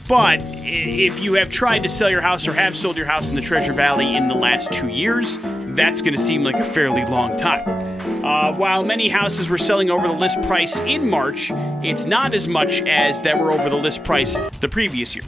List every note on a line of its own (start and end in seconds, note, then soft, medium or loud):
0.17 1.69 D#2 soft
0.17 0.80 D#3 soft
0.17 1.71 C#4 soft
0.22 1.69 F#4 soft
0.82 1.68 D#3 soft
0.82 1.70 A#3 soft
0.82 1.71 F4 soft
1.69 3.19 G#2 soft
1.69 2.41 D#3 soft
1.69 3.20 B3 soft
1.69 3.20 F#4 medium
2.43 3.19 D#3 soft
2.43 3.20 G#3 soft
2.43 3.21 D#4 soft
3.20 3.53 D#2 soft
3.55 3.84 F3 soft
3.55 3.84 F#3 soft
3.55 3.84 G#3 soft
3.55 3.84 C#4 soft
3.55 3.84 D#4 soft
3.55 3.96 F5 medium
3.91 4.67 C#5 medium
3.91 4.19 G#5 medium
3.96 4.28 A#1 medium
3.96 4.28 A#2 medium
4.14 4.56 F#5 medium
4.33 4.59 F3 soft
4.33 4.59 F#3 soft
4.33 4.59 G#3 soft
4.33 4.59 C#4 soft
4.33 4.59 D#4 soft
4.52 4.67 F5 medium
4.66 5.26 D#5 medium
4.70 5.03 F2 medium
4.70 5.40 A4 soft
5.07 5.32 F3 soft
5.07 5.33 A3 soft
5.07 5.33 D#4 soft
5.43 5.76 C2 medium
5.79 6.05 F3 soft
5.79 6.06 A3 soft
5.79 6.06 D#4 medium
6.16 6.49 A#1 medium
6.16 6.49 A#2 medium
6.54 6.80 G#3 soft
6.54 6.80 A#3 soft
6.54 6.80 C#4 soft
6.54 6.89 F5 medium
6.90 7.24 F1 medium
6.90 7.62 C#5 medium
6.90 7.16 G#5 medium
7.16 7.54 F#5 medium
7.29 7.55 G#3 soft
7.29 7.55 A#3 soft
7.29 7.55 C#4 medium
7.53 7.67 F5 medium
7.66 7.99 F#2 medium
7.66 8.40 A4 soft
7.66 8.26 E5 medium
8.04 8.31 F#3 soft
8.04 8.31 G#3 soft
8.04 8.31 A3 soft
8.04 8.31 B3 soft
8.04 8.31 E4 soft
8.42 8.76 B1 medium
8.81 9.09 A3 soft
8.81 9.08 B3 soft
8.81 9.09 C#4 soft
8.81 9.09 D#4 soft
9.20 9.54 E2 medium
9.20 9.54 G#3 soft
9.59 9.86 F#3 soft
9.59 9.86 G#3 soft
9.59 9.86 D#4 soft
9.59 9.86 E4 soft
9.59 9.99 E5 medium
9.98 10.31 B1 medium
9.98 10.71 D#5 medium
9.98 10.24 G#5 medium
10.22 10.62 F#5 medium
10.36 10.63 F#3 soft
10.36 10.63 G#3 soft
10.36 10.63 D#4 soft
10.36 10.63 E4 medium
10.59 10.73 E5 medium
10.72 11.07 F2 medium
10.72 11.07 F3 medium
10.72 11.45 G#4 soft
10.72 11.31 D#5 medium
11.12 11.38 F3 soft
11.12 11.38 G#3 soft
11.12 11.38 D#4 soft
11.50 11.82 A#1 medium
11.50 11.82 D3 medium
11.86 12.12 G#3 soft
11.86 12.12 A#3 soft
11.86 12.12 B3 soft
11.86 12.12 D4 medium
12.23 12.55 D#2 medium
12.60 12.86 F#3 soft
12.60 12.86 G#3 soft
12.60 12.86 C#4 soft
12.60 12.86 D#4 soft
12.60 12.86 F4 medium
12.60 12.97 C#5 medium
12.97 13.30 A#1 medium
12.97 13.58 C#5 medium
12.97 13.36 G#5 medium
13.33 13.60 F#3 soft
13.33 13.60 G#3 soft
13.33 13.60 C#4 soft
13.33 13.60 D#4 soft
13.33 13.60 F4 medium
13.33 13.39 F#5 medium
13.58 14.33 C#5 medium
13.58 14.07 F5 medium
13.72 14.06 A#1 medium
14.11 14.38 F#3 soft
14.11 14.38 G#3 soft
14.11 14.38 C#4 soft
14.11 14.38 D#4 soft
14.11 14.38 F4 soft
14.35 14.49 G4 medium
14.35 14.49 D#5 medium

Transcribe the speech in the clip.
But if you have tried to sell your house or have sold your house in the Treasure Valley in the last two years, that's going to seem like a fairly long time. Uh, while many houses were selling over the list price in March, it's not as much as that were over the list price the previous year.